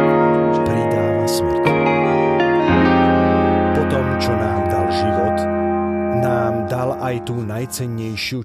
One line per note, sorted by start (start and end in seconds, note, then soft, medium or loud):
0.00 1.61 D#3 medium
0.00 1.62 A#3 medium
0.00 1.63 C#4 medium
0.00 1.64 F4 medium
0.00 2.72 F4 medium
0.00 1.65 G#4 medium
0.00 2.72 C#5 medium
0.00 2.72 D#5 medium
0.00 2.72 A#5 medium
1.65 2.75 D#3 medium
1.65 2.76 A#3 soft
1.65 2.76 C#4 soft
1.65 2.77 F4 soft
1.65 1.85 A#4 medium
1.69 2.78 G#4 medium
1.86 2.03 G#4 medium
2.03 2.38 G4 medium
2.40 2.59 F4 medium
2.59 2.94 D#4 medium
2.68 7.11 F2 medium
2.72 7.13 G#3 medium
2.76 6.45 G#3 medium
2.76 7.15 C4 medium
2.76 6.45 F4 medium
2.76 6.45 D#5 medium
2.76 6.45 G5 medium
2.81 7.17 D#4 medium
2.85 7.19 G4 medium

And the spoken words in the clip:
Pridáva smrť. Po tom, čo nám dal život, nám dal aj tú najcennejšiu